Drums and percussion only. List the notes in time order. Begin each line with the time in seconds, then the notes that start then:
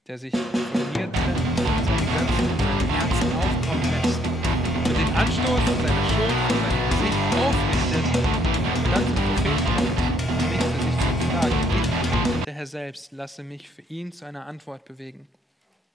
0.33 snare
0.54 snare
0.75 snare
0.95 mid tom
1.16 kick, ride
1.38 ride
1.57 snare, ride
1.67 kick
1.78 ride
1.88 kick
1.98 ride
2.18 ride
2.29 kick, snare
2.39 snare, ride
2.59 kick, ride
2.80 kick, ride
3.00 ride
3.11 kick
3.21 snare, ride
3.42 kick, ride
3.63 ride
3.84 ride
4.04 snare, ride
4.24 ride
4.44 kick, ride
4.65 ride
4.85 snare, ride
4.96 kick
5.07 ride
5.17 kick
5.27 ride
5.46 ride
5.57 kick
5.67 snare, ride
5.88 kick, ride
6.09 kick, ride
6.29 ride
6.50 snare, ride
6.70 kick, ride
6.91 kick, ride
7.12 ride
7.32 snare, ride
7.53 kick, ride
7.73 kick, crash
7.93 ride
8.14 snare, ride
8.24 kick
8.33 ride
8.45 kick
8.54 ride
8.75 ride
8.86 kick, snare
8.95 snare, ride
9.16 kick, ride
9.37 kick, ride
9.58 ride
9.68 kick
9.78 snare, ride
9.98 kick, ride
10.19 ride
10.39 ride
10.60 snare, ride
10.81 ride
11.01 kick, ride
11.21 ride
11.42 snare, ride
11.52 kick
11.63 ride
11.72 kick
11.84 ride
12.04 ride
12.13 kick
12.25 snare, ride